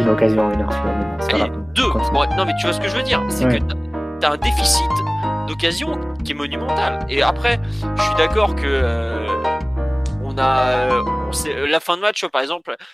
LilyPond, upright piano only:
<<
  \new Staff \with { instrumentName = "Upright piano" } { \time 4/4 \key ees \major \tempo 4 = 185 <ees ees' ees''>4 <aes aes' c''>4 <des des' des''>8 <f f' aes'>4 <g g' bes'>8 | r4. c'''8 bes''8 aes''8 g''8 f''8 | ees''8 d''8 c''8 ces''4. r4 | r4. aes''8 g''8 bes''8 c'''8 a''8 |
bes''2. r4 | r8 <bes' ees'' g'' bes''>8 <g' bes' ees'' g''>8 r2 r8 | r8 <ees'' aes'' c''' ees'''>8 <c'' ees'' aes'' c'''>8 r2 r8 | r8 <c'' c'''>8 <bes' ees'' g'' bes''>8 r2 r8 |
r8 ees''8 aes''8 c'''8 ces'''4. r8 | }
  \new Staff \with { instrumentName = "Upright piano" } { \time 4/4 \key ees \major r1 | <g bes ees'>8 r4. <ees bes d'>4. r8 | <aes c' ees'>2 <f ces' ees'>2 | <g bes ees'>2 <ees bes d'>4. r8 |
<aes c' ees'>8 r4. <f ces' ees'>8 r4. | <g bes ees'>8 r4. <ees bes d'>4. r8 | <aes c' ees'>4. r8 <f ces' ees'>2 | <g bes ees'>4. r8 <ees bes d'>2 |
<ees aes c'>4. r8 <ees f ces'>4. r8 | }
>>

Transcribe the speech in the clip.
une occasion en une heure, c'est Deux. non, mais tu vois ce que je veux dire, c'est que tu as un déficit d'occasion qui est monumental. Et après, je suis d'accord que euh, on a, euh, on sait, euh, la fin de match, par exemple,